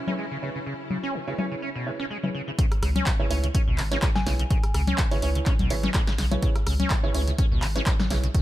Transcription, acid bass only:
0.08 0.14 C#4 loud
0.19 0.26 G#3 medium
0.31 0.38 C#3 medium
0.42 0.50 C#3 medium
0.55 0.59 C#3 medium
0.66 0.74 C#3 medium
0.90 0.98 C#3 medium
1.03 1.16 C#4 loud
1.14 1.19 C#3 loud
1.27 1.34 C#3 medium
1.39 1.46 C#4 medium
1.51 1.55 C#3 medium
1.62 1.70 C#4 medium
1.75 1.88 B2 medium
1.86 1.91 C#3 loud
2.00 2.06 C#4 loud
2.10 2.18 G#3 medium
2.23 2.30 C#3 medium
2.35 2.42 C#3 medium
2.48 2.51 C#3 medium
2.59 2.66 C#3 medium
2.83 2.90 C#3 medium
2.96 3.08 C#4 loud
3.07 3.11 C#3 loud
3.20 3.26 C#3 medium
3.31 3.38 C#4 medium
3.44 3.47 C#3 medium
3.54 3.62 C#4 medium
3.68 3.80 B2 medium
3.78 3.83 C#3 loud
3.91 3.98 C#4 loud
4.03 4.10 G#3 medium
4.15 4.22 C#3 medium
4.27 4.34 C#3 medium
4.40 4.43 C#3 medium
4.51 4.58 C#3 medium
4.75 4.82 C#3 medium
4.88 5.00 C#4 loud
4.99 5.03 C#3 loud
5.12 5.18 C#3 medium
5.23 5.30 C#4 medium
5.36 5.39 C#3 medium
5.47 5.54 C#4 medium
5.60 5.72 B2 medium
5.71 5.75 C#3 loud
5.84 5.90 C#4 loud
5.95 6.02 G#3 medium
6.08 6.14 C#3 medium
6.19 6.26 C#3 medium
6.32 6.35 C#3 medium
6.43 6.50 C#3 medium
6.67 6.74 C#3 medium
6.80 6.92 C#4 loud
6.91 6.95 C#3 loud
7.04 7.10 C#3 medium
7.15 7.22 C#4 medium
7.28 7.31 C#3 medium
7.39 7.46 C#4 medium
7.52 7.64 B2 medium
7.63 7.67 C#3 loud
7.76 7.82 C#4 loud
7.87 7.94 G#3 medium
8.00 8.06 C#3 medium
8.11 8.18 C#3 medium
8.24 8.27 C#3 medium
8.35 8.42 C#3 medium

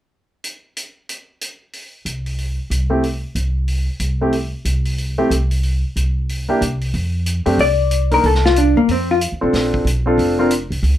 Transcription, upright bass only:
2.05 2.57 C2 medium
2.70 3.22 C2 medium
3.35 3.87 C2 medium
4.00 4.52 C2 medium
4.65 5.17 C2 medium
5.30 5.82 C2 medium
5.96 6.47 C2 medium
6.61 6.91 C2 medium
6.94 7.43 F2 medium
7.46 7.57 F#2 medium
7.58 8.20 C2 medium
8.24 8.73 C2 medium
8.76 8.88 F#2 medium
8.89 9.29 F2 medium
9.32 9.42 D#2 soft
9.43 9.53 B1 medium
9.53 9.84 A#1 medium
9.85 10.15 B1 medium
10.18 10.67 F1 medium
10.70 10.82 C2 medium
10.83 10.98 C#2 medium

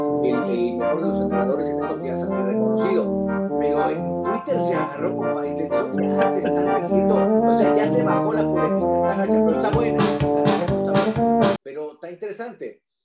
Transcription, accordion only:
0.32 0.43 F3 soft
0.32 0.43 A#3 soft
0.32 0.43 D4 soft
0.80 0.92 F3 medium
0.80 0.91 A#3 soft
0.80 0.92 D4 medium
1.31 1.42 G3 soft
1.31 1.42 A#3 soft
1.31 1.42 D#4 soft
1.81 1.91 G3 soft
1.81 1.91 A#3 soft
1.81 1.91 D#4 soft
2.30 2.40 F3 soft
2.30 2.40 A3 soft
2.30 2.41 C4 soft
2.78 2.89 F3 soft
2.78 2.89 A3 soft
2.78 2.89 C4 medium
3.28 3.38 D#3 soft
3.28 3.38 G3 soft
3.28 3.38 A#3 soft
3.75 3.86 D#3 soft
3.75 3.86 G3 soft
3.75 3.86 A#3 medium
4.24 4.35 F3 soft
4.24 4.34 A3 soft
4.24 4.35 C4 soft
4.73 4.83 F3 soft
4.73 4.83 A3 soft
4.73 4.83 C4 medium
5.21 5.31 F3 soft
5.21 5.31 A#3 soft
5.21 5.32 D4 soft
5.70 5.80 F3 medium
5.70 5.81 A#3 soft
5.70 5.80 D4 medium
6.17 6.28 G3 medium
6.17 6.28 A#3 soft
6.17 6.28 D4 medium
6.66 6.76 G3 medium
6.66 6.76 A#3 medium
6.66 6.76 D4 medium
7.14 7.24 G3 medium
7.14 7.24 A#3 soft
7.14 7.24 D#4 medium
7.62 7.72 G3 medium
7.62 7.72 A#3 medium
7.62 7.72 D#4 medium
8.08 8.18 G3 medium
8.08 8.18 C4 soft
8.08 8.18 D#4 medium
8.56 8.66 G3 medium
8.56 8.66 C4 medium
8.56 8.66 D#4 medium
9.02 9.13 F3 medium
9.02 9.13 A3 soft
9.02 9.13 C4 medium
9.50 9.61 F3 medium
9.50 9.61 A3 soft
9.50 9.61 C4 medium
9.98 10.08 G3 soft
9.98 10.08 A3 medium
9.98 10.08 D4 medium
10.45 10.56 G3 medium
10.45 10.56 A3 medium
10.45 10.56 D4 medium
10.92 11.03 G3 medium
10.92 11.03 A#3 medium
10.92 11.03 D4 medium
11.40 11.50 G3 medium
11.40 11.50 A#3 soft
11.40 11.50 D4 medium

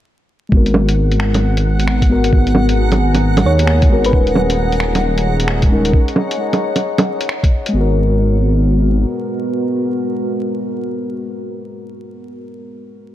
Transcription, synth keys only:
0.49 2.07 G#3 medium
0.49 2.08 B3 medium
0.54 2.09 F#4 medium
0.54 2.10 A#4 medium
2.08 2.28 G#3 medium
2.08 2.30 B3 medium
2.08 2.31 F#4 medium
2.08 2.32 A#4 loud
2.29 3.87 G#3 medium
2.34 3.89 F#4 medium
2.34 3.91 A#4 medium
3.89 4.08 G#3 loud
3.89 4.11 B3 medium
3.89 4.12 F#4 medium
3.93 4.13 A#4 loud
4.10 5.67 G#3 medium
4.10 5.69 C#4 medium
4.14 5.70 D#4 medium
4.14 5.71 A#4 medium
5.69 5.91 G#3 medium
5.69 5.91 C#4 medium
5.69 5.92 D#4 medium
5.73 5.93 A#4 loud
7.69 11.88 G#3 medium
7.69 11.92 B3 medium
7.76 11.96 F#4 medium
7.80 12.00 A#4 medium

